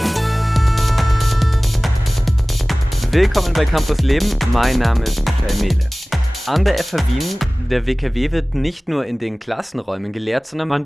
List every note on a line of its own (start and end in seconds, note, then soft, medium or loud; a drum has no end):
0.56 kick loud
0.56 closed hi-hat loud
0.67 0.74 E1 medium
0.67 closed hi-hat medium
0.78 0.84 E1 loud
0.78 open hi-hat loud
0.88 0.95 E1 medium
0.88 closed hi-hat medium
0.99 kick loud
0.99 clap loud
0.99 closed hi-hat loud
1.10 1.17 E1 medium
1.10 closed hi-hat medium
1.20 1.27 F1 medium
1.20 open hi-hat loud
1.31 1.38 E1 medium
1.31 closed hi-hat medium
1.42 kick loud
1.42 closed hi-hat loud
1.52 1.59 E1 medium
1.52 closed hi-hat medium
1.63 1.70 E1 loud
1.63 open hi-hat loud
1.74 1.81 E1 medium
1.74 closed hi-hat medium
1.85 kick loud
1.85 clap loud
1.85 closed hi-hat loud
1.95 2.02 E1 medium
1.95 closed hi-hat medium
2.06 2.13 E1 loud
2.06 open hi-hat loud
2.17 2.24 E1 loud
2.17 closed hi-hat medium
2.28 kick loud
2.28 closed hi-hat loud
2.38 2.45 E1 medium
2.38 closed hi-hat medium
2.49 2.56 E1 loud
2.49 open hi-hat loud
2.60 2.67 E1 loud
2.60 closed hi-hat medium
2.70 kick loud
2.70 clap loud
2.70 closed hi-hat medium
2.81 2.88 E1 medium
2.81 closed hi-hat medium
2.92 2.99 F1 loud
2.92 open hi-hat loud
3.02 3.09 E1 medium
3.02 closed hi-hat medium
3.13 kick loud
3.13 closed hi-hat medium
3.24 3.31 E1 medium
3.24 clap soft
3.24 closed hi-hat medium
3.35 3.42 E1 loud
3.35 open hi-hat loud
3.45 3.52 E1 medium
3.45 closed hi-hat medium
3.56 kick loud
3.56 clap loud
3.56 closed hi-hat loud
3.67 3.74 E1 medium
3.67 closed hi-hat medium
3.77 3.84 E1 medium
3.77 open hi-hat loud
3.88 3.95 E1 loud
3.88 closed hi-hat medium
3.99 kick loud
3.99 closed hi-hat medium
4.10 4.17 D1 medium
4.10 closed hi-hat medium
4.20 4.27 D1 loud
4.20 open hi-hat loud
4.31 4.38 D1 medium
4.31 closed hi-hat medium
4.42 kick loud
4.42 clap loud
4.42 closed hi-hat medium
4.52 4.59 D1 medium
4.52 closed hi-hat medium
4.63 4.70 E1 loud
4.63 open hi-hat loud
4.74 4.81 D1 loud
4.74 closed hi-hat medium
4.85 kick loud
4.85 closed hi-hat medium
4.95 5.02 D1 medium
4.95 closed hi-hat medium
5.06 5.13 D1 loud
5.06 open hi-hat loud
5.17 5.24 D1 medium
5.17 closed hi-hat medium
5.27 kick loud
5.27 clap loud
5.27 closed hi-hat medium
5.38 5.45 D1 medium
5.38 closed hi-hat medium
5.49 5.56 D1 loud
5.49 open hi-hat loud
5.60 5.67 D1 medium
5.60 closed hi-hat medium
5.70 kick loud
5.70 closed hi-hat medium
5.81 closed hi-hat soft
5.92 open hi-hat loud
6.02 closed hi-hat soft
6.13 kick loud
6.13 clap loud
6.13 closed hi-hat medium
6.24 closed hi-hat medium
6.35 open hi-hat loud
6.45 closed hi-hat medium
6.56 kick loud
6.56 closed hi-hat medium
6.67 clap soft
6.67 closed hi-hat medium
6.78 open hi-hat loud
6.88 closed hi-hat soft
6.99 kick loud
6.99 clap loud
6.99 closed hi-hat medium
7.10 closed hi-hat medium
7.20 open hi-hat loud
7.31 closed hi-hat medium
7.42 8.66 E1 loud
7.42 kick loud
7.42 clap medium
7.42 floor tom loud